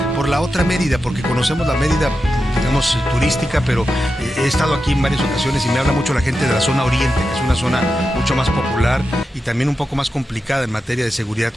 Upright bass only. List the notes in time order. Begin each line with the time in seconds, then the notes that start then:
Already playing: E1
0.26 G#1
0.59 E1
0.92 E1
1.58 B1
1.90 E1
2.23 E1
2.89 B1
3.22 E1
3.55 B1
4.21 F#2
4.54 B1
4.87 B1
5.52 F#2
5.85 D#2
6.18 E2
6.84 B1
7.17 E2
7.49 E2
8.15 B1
8.47 E2
8.80 B1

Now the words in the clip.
por la otra Mérida, porque conocemos la Mérida, digamos, turística, pero eh, he estado aquí en varias ocasiones y me habla mucho la gente de la zona oriente, que es una zona mucho más popular y también un poco más complicada en materia de seguridad.